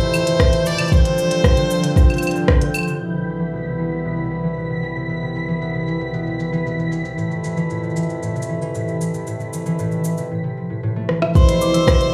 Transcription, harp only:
0.01 0.45 C3 medium
0.14 0.25 E3 medium
0.27 0.58 E3 loud
0.40 0.58 A2 medium
0.53 0.78 C3 medium
0.66 0.84 E3 medium
0.79 0.90 C3 medium
0.91 1.10 C3 medium
1.05 1.49 D3 medium
1.18 1.30 F3 medium
1.31 1.49 F3 loud
1.44 1.62 C3 medium
1.57 1.82 D3 medium
1.70 1.89 F3 medium
1.83 2.02 D3 medium
1.96 2.15 C3 medium
2.09 2.54 D3 medium
2.22 2.34 F3 medium
2.35 2.54 F3 loud
2.48 2.67 C3 medium
2.61 2.86 D3 medium
2.74 2.93 F3 loud
2.87 3.06 D3 medium
3.00 3.19 B2 medium
3.13 3.58 C3 medium
3.27 3.38 E3 medium
3.39 3.58 E3 medium
3.53 3.71 B2 medium
3.66 3.91 C3 medium
3.79 3.97 E3 medium
3.92 4.10 C3 medium
4.05 4.23 B2 medium
4.18 4.62 C3 medium
4.31 4.42 E3 medium
4.44 4.62 E3 medium
4.57 4.75 B2 medium
4.70 4.95 C3 medium
4.83 5.02 E3 medium
4.96 5.15 C3 medium
5.09 5.28 B2 medium
5.22 5.67 C3 medium
5.35 5.47 E3 medium
5.48 5.67 E3 medium
5.61 5.80 B2 medium
5.75 5.99 C3 medium
5.87 6.06 E3 medium
6.01 6.19 C3 medium
6.14 6.32 B2 medium
6.27 6.71 C3 medium
6.39 6.51 E3 medium
6.52 6.71 E3 medium
6.66 6.84 B2 medium
6.79 7.03 C3 medium
6.91 7.10 E3 medium
7.04 7.23 C3 medium
7.17 7.36 A2 medium
7.31 7.75 C3 medium
7.44 7.56 E3 medium
7.57 7.89 E3 medium
7.70 7.89 A2 medium
7.83 8.08 C3 medium
7.96 8.15 E3 medium
8.09 8.28 C3 medium
8.22 8.41 A2 medium
8.36 8.80 C3 medium
8.49 8.61 E3 medium
8.62 8.93 E3 medium
8.75 8.93 A2 medium
8.88 9.13 C3 medium
9.01 9.19 E3 medium
9.14 9.32 C3 medium
9.27 9.45 A2 medium
9.40 9.84 C3 medium
9.53 9.65 E3 medium
9.66 9.97 E3 medium
9.79 9.97 A2 medium
9.92 10.17 C3 medium
10.05 10.23 E3 medium
10.18 10.36 C3 medium
10.31 10.49 A2 medium
10.44 10.75 C3 medium
10.57 11.21 F3 medium
10.70 10.82 A2 medium
10.83 11.41 A2 medium
10.96 12.14 A3 medium
11.09 11.41 E3 medium
11.22 11.41 F3 medium
11.35 11.54 B2 medium
11.49 11.93 C3 medium
11.61 11.73 E3 medium
11.74 11.93 E3 medium
11.88 12.06 B2 medium
12.01 12.14 C3 medium

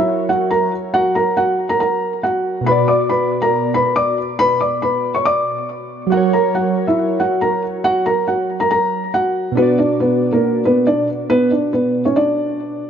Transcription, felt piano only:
0.00 0.27 E4 medium
0.00 0.27 E5 medium
0.29 0.50 F#4 medium
0.29 0.49 F#5 medium
0.51 0.71 A#4 medium
0.51 0.71 A#5 medium
0.94 1.14 F#4 medium
0.94 1.14 F#5 loud
1.15 1.36 A#4 medium
1.15 1.35 A#5 medium
1.37 1.68 F#4 medium
1.37 1.67 F#5 medium
1.69 1.79 A#4 medium
1.69 1.79 A#5 medium
1.80 2.21 A#4 medium
1.80 2.21 A#5 medium
2.23 2.64 F#4 medium
2.23 2.64 F#5 medium
2.66 2.87 B4 medium
2.66 2.87 B5 medium
2.88 3.09 D5 medium
2.88 3.08 D6 medium
3.09 3.40 B4 medium
3.09 3.40 B5 medium
3.42 3.73 A#4 medium
3.42 3.72 A#5 medium
3.74 3.95 B4 medium
3.74 3.94 B5 medium
3.96 4.16 D5 medium
3.96 4.16 D6 medium
4.39 4.60 B4 medium
4.39 4.59 B5 loud
4.61 4.81 D5 medium
4.61 4.81 D6 medium
4.82 5.13 B4 medium
4.82 5.13 B5 medium
5.15 5.25 C#5 medium
5.15 5.25 C#6 medium
5.25 6.08 D5 medium
5.25 6.08 D6 medium
6.12 6.32 F#4 medium
6.12 6.32 F#5 medium
6.33 6.54 A#4 medium
6.33 6.53 A#5 medium
6.55 6.86 F#4 medium
6.55 6.85 F#5 medium
6.87 7.18 E4 medium
6.87 7.18 E5 medium
7.20 7.40 F#4 medium
7.20 7.40 F#5 medium
7.41 7.62 A#4 medium
7.41 7.61 A#5 medium
7.84 8.05 F#4 medium
7.84 8.04 F#5 loud
8.06 8.27 A#4 medium
8.06 8.26 A#5 medium
8.28 8.58 F#4 medium
8.28 8.58 F#5 medium
8.60 8.70 A#4 medium
8.60 8.69 A#5 medium
8.71 9.12 A#4 medium
8.71 9.11 A#5 medium
9.14 9.55 F#4 medium
9.14 9.55 F#5 medium
9.57 9.78 B3 medium
9.57 9.77 B4 medium
9.79 9.99 D4 medium
9.79 9.99 D5 medium
10.00 10.31 B3 medium
10.00 10.31 B4 medium
10.33 10.63 A#3 medium
10.33 10.63 A#4 medium
10.65 10.86 B3 medium
10.65 10.85 B4 medium
10.87 11.07 D4 medium
10.87 11.07 D5 medium
11.30 11.50 B3 medium
11.30 11.50 B4 loud
11.51 11.72 D4 medium
11.51 11.71 D5 medium
11.73 12.04 B3 medium
11.73 12.03 B4 medium
12.05 12.16 C#4 medium
12.05 12.15 C#5 medium
12.16 12.90 D4 medium
12.16 12.90 D5 medium

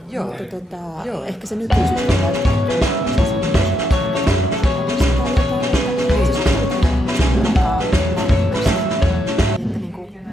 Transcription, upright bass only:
1.73 1.95 E2 medium
1.97 muted upright bass stroke medium
2.09 2.32 F#2 medium
2.33 muted upright bass stroke medium
2.45 2.68 G#2 medium
2.69 muted upright bass stroke medium
2.82 3.04 C#3 medium
3.06 muted upright bass stroke medium
3.18 3.41 A2 medium
3.43 muted upright bass stroke medium
3.54 3.77 F#2 medium
3.79 muted upright bass stroke medium
4.15 muted upright bass stroke soft
4.28 4.50 F#2 medium
4.51 muted upright bass stroke medium
4.88 muted upright bass stroke soft
5.01 5.23 B1 medium
5.37 5.59 G#1 medium
5.61 muted upright bass stroke soft
5.74 5.95 A1 medium
5.97 muted upright bass stroke soft
6.09 6.33 B1 medium
6.46 6.69 G#1 medium
6.70 muted upright bass stroke medium
6.83 7.06 C#2 medium
7.06 muted upright bass stroke medium
7.19 7.42 B1 medium
7.44 muted upright bass stroke medium
7.56 7.79 A1 medium
7.80 muted upright bass stroke medium
7.93 8.16 E2 medium
8.18 muted upright bass stroke medium
8.29 8.52 F#2 medium
8.54 muted upright bass stroke medium
8.66 8.89 A2 medium
8.90 muted upright bass stroke medium
9.03 9.25 E2 medium
9.26 muted upright bass stroke medium
9.39 9.56 G#2 medium

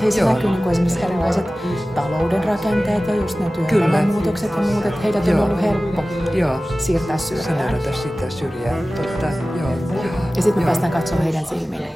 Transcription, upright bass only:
0.18 0.48 B1 loud
0.68 0.99 A1 medium
1.20 1.50 E2 medium
1.70 2.00 A1 medium
2.20 2.50 E2 medium
2.70 3.01 A1 medium
3.20 3.50 E2 loud
3.70 4.00 A1 medium
4.20 4.50 E2 medium
4.70 5.00 F1 medium
5.20 5.50 C2 medium
5.69 5.99 F1 medium
6.20 6.50 G#1 loud
6.70 6.99 A1 medium
7.19 7.48 A1 medium
7.68 7.98 B1 medium
8.18 8.48 F#2 loud
8.68 8.97 E2 medium
9.16 9.45 B1 loud
9.65 9.95 E2 medium
10.13 10.43 B1 loud
10.62 10.92 E2 loud
11.11 11.21 B1 loud

